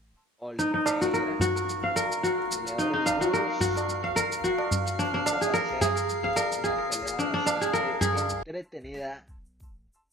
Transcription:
0.58 D#4 F5, shaker
0.74 D#4
0.86 F5, tabla na, shaker
1.01 F#4, tabla tin, shaker
1.14 A#4, shaker
1.40 F#4, tabla ge, shaker
1.57 shaker
1.69 shaker
1.84 F5
1.96 A#4, tabla na, shaker
2.12 shaker
2.23 F#4, shaker
2.51 shaker
2.67 shaker
2.78 D#4, shaker
2.93 D#4
3.06 F5, tabla na, shaker
3.21 F#4, shaker
3.33 A#4, shaker
3.61 F#4, tabla tin, tabla ge, shaker
3.77 tabla na, shaker
3.89 shaker
4.04 F5
4.16 A#4, tabla tin, shaker
4.32 shaker
4.44 F#4, shaker
4.59 tabla na
4.71 tabla ge, shaker
4.87 shaker
4.99 D4, shaker
5.14 D4
5.26 F5, tabla na, shaker
5.41 G#4, tabla tin, shaker
5.54 A#4, shaker
5.81 G#4, tabla ge, shaker
5.97 shaker
6.09 shaker
6.24 F5
6.36 A#4, tabla na, shaker
6.52 shaker
6.64 G#4, shaker
6.92 shaker
7.07 shaker
7.19 D4, shaker
7.34 D4
7.46 F5, tabla na, shaker
7.61 G#4, shaker
7.73 A#4, shaker
8.01 G#4, tabla tin, tabla ge, shaker
8.17 tabla na, shaker
8.29 shaker

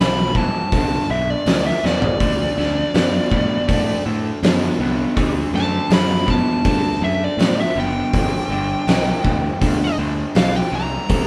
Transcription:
Already playing: B1 G2 E3
0.01 B5
0.35 G2 E3 A5, kick
0.72 C2 G2 D3, kick, open hi-hat
1.10 B1 G2 D3 E5
1.30 D5
1.46 D2 G2 E3, snare, open hi-hat
1.66 E5
1.83 E2 G2 E3 D5, snare
2.02 floor tom
2.20 D2 D3 A3, kick, open hi-hat
2.57 D2 D3 A3, snare
2.94 F#2 D3 B3, snare, open hi-hat
3.31 A2 D3 B3, kick
3.68 A2 D3 A3, kick, open hi-hat
4.06 A2 D3 A3
4.43 F#2 D3 B3, snare, open hi-hat
4.79 C2 D3 B3
5.16 D2 D3 A3, kick, open hi-hat
5.53 F#2 D3 A3 A5, snare
5.89 F#2 D3 B3, snare, open hi-hat
5.94 B5
6.26 D3 B3 A5, kick
6.65 G2 D3 A3, kick, open hi-hat
7.01 F#2 D3 A3 E5
7.24 D5
7.37 A2 D3 B3, snare, open hi-hat
7.60 E5
7.75 F#1 D3 B3
7.80 G5
8.14 G1 G2 D3, kick, open hi-hat
8.49 G1 G2 D3
8.87 B1 G2 E3, snare, open hi-hat
9.23 D2 G2 E3, kick
9.61 D2 G2 D3, kick, open hi-hat
9.98 D2 G2 D3
10.35 B1 G2 E3 F5, snare, open hi-hat
10.56 G5
10.72 C2 G2 E3 A#5
11.09 D2 D3 A3, kick, open hi-hat

